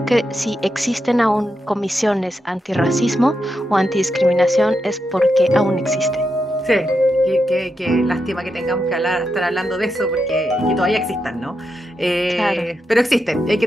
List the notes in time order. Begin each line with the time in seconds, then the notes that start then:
Already playing: C3 C#3 G#3 D#4 G#4 C#5
2.74 C#3 G#3 C4 D#4
2.79 E4
2.86 F4
3.12 G#4
3.79 A#4
4.14 C5
4.71 A#4
5.17 C5
5.47 C3 C#3 G#3 D#4 C#5
5.53 F4
5.86 D#5
6.88 C5
7.85 E2 G#3 B3 D#4
7.90 F#4
8.58 B4
9.26 G#4
9.62 A#4
9.95 B4
10.17 C#5
10.29 D#5
10.50 F#5
10.58 E2 G#3 B3 D#4
10.63 G#4
13.32 E2 G#3 B3 D#4 F#4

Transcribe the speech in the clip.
que si existen aún comisiones antirracismo o antidiscriminación es porque aún existe. Sí, Qué, lástima que tengamos que estar hablando de eso porque y que todavía existan, ¿no? Eh, pero existen, hay que